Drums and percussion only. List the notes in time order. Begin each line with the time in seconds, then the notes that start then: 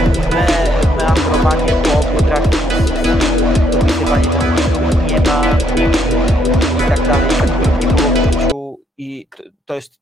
0.06 kick
0.14 closed hi-hat
0.23 closed hi-hat
0.31 closed hi-hat
0.40 kick
0.48 snare, closed hi-hat
0.66 closed hi-hat
0.83 kick, closed hi-hat
1.00 closed hi-hat
1.08 kick, closed hi-hat
1.17 snare, closed hi-hat
1.34 open hi-hat
1.42 kick
1.51 closed hi-hat
1.59 closed hi-hat
1.68 kick, closed hi-hat
1.85 snare, closed hi-hat
1.93 kick
2.02 closed hi-hat
2.19 kick, closed hi-hat
2.36 closed hi-hat
2.44 kick, closed hi-hat
2.53 snare, closed hi-hat
2.70 closed hi-hat
2.79 kick
2.87 closed hi-hat
2.96 closed hi-hat
3.04 closed hi-hat
3.13 kick
3.21 snare, closed hi-hat
3.38 closed hi-hat
3.55 kick, closed hi-hat
3.72 closed hi-hat
3.81 kick, closed hi-hat
3.89 snare, closed hi-hat
4.06 open hi-hat
4.15 kick
4.24 closed hi-hat
4.32 closed hi-hat
4.41 kick, closed hi-hat
4.58 snare, closed hi-hat
4.66 kick
4.75 closed hi-hat
4.92 kick, closed hi-hat
5.09 closed hi-hat
5.17 kick, closed hi-hat
5.26 snare, closed hi-hat
5.43 closed hi-hat
5.51 kick
5.60 closed hi-hat
5.68 closed hi-hat
5.77 closed hi-hat
5.86 kick
5.94 snare, closed hi-hat
6.11 closed hi-hat
6.28 kick, closed hi-hat
6.45 closed hi-hat
6.54 kick, closed hi-hat
6.62 snare, closed hi-hat
6.79 open hi-hat
6.88 kick
6.96 closed hi-hat
7.05 closed hi-hat
7.13 kick, closed hi-hat
7.30 snare, closed hi-hat
7.39 kick
7.47 closed hi-hat
7.64 kick, closed hi-hat
7.81 closed hi-hat
7.90 kick, closed hi-hat
7.98 snare, closed hi-hat
8.16 closed hi-hat
8.24 kick
8.33 closed hi-hat
8.41 closed hi-hat